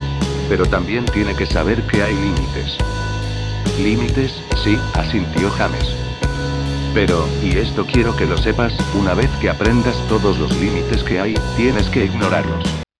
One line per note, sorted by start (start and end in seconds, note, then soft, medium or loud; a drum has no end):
0.00 0.82 C#2 loud
0.00 2.76 C#3 medium
0.00 9.61 G#3 medium
0.00 6.18 B3 medium
0.00 6.19 D#4 medium
0.00 2.75 E4 medium
0.00 0.22 B4 loud
0.21 1.07 G#4 medium
0.21 snare loud
0.21 crash medium
0.64 kick medium
0.64 crash medium
1.07 1.44 C#2 loud
1.07 1.92 B4 loud
1.07 kick loud
1.07 crash medium
1.50 1.87 G#1 medium
1.50 kick medium
1.50 snare soft
1.50 crash medium
1.92 2.66 C#2 loud
1.92 2.78 B4 medium
1.92 snare loud
1.92 crash medium
2.37 kick medium
2.37 crash medium
2.79 4.26 G#1 loud
2.79 3.65 B4 medium
2.79 kick loud
2.79 crash loud
3.22 crash medium
3.65 4.51 G#4 medium
3.65 snare loud
3.65 crash loud
4.09 kick medium
4.09 crash medium
4.50 4.88 G#1 loud
4.50 5.34 B4 loud
4.50 kick loud
4.50 crash loud
4.94 5.31 D#2 loud
4.94 kick medium
4.94 crash medium
5.35 6.10 B1 loud
5.35 6.20 B4 medium
5.35 snare loud
5.35 crash loud
5.81 kick medium
5.81 crash medium
6.21 7.69 C#2 loud
6.21 9.61 C#3 medium
6.21 12.83 B3 medium
6.21 9.62 D#4 medium
6.21 12.83 E4 medium
6.21 7.08 B4 loud
6.21 kick loud
6.21 crash medium
6.66 crash medium
7.08 7.94 G#4 medium
7.08 snare loud
7.08 crash loud
7.51 kick medium
7.51 crash medium
7.93 8.31 C#2 loud
7.93 8.77 B4 loud
7.93 kick loud
7.93 crash medium
8.37 8.74 G#1 medium
8.37 kick medium
8.37 crash medium
8.79 9.52 C#2 loud
8.79 9.63 B4 loud
8.79 snare loud
8.79 crash medium
9.22 kick medium
9.22 crash medium
9.64 11.11 B1 loud
9.64 12.83 F#3 medium
9.64 10.50 B4 medium
9.64 kick loud
9.64 crash medium
10.08 crash medium
10.50 11.36 G#4 medium
10.50 snare loud
10.50 crash loud
10.93 kick medium
10.93 crash medium
11.35 11.73 B1 loud
11.35 12.21 B4 medium
11.35 kick loud
11.35 crash loud
11.79 12.16 F#2 medium
11.79 kick medium
11.79 snare soft
11.79 crash medium
12.21 12.40 G#2 loud
12.21 12.83 B4 medium
12.21 snare medium
12.44 12.63 E2 medium
12.65 12.83 D#2 medium
12.65 snare loud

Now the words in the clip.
Pero también tiene que saber que hay límites. Límites, sí, asintió James. Pero, y esto quiero que lo sepas, una vez que aprendas todos los límites que hay, tienes que ignorarlos.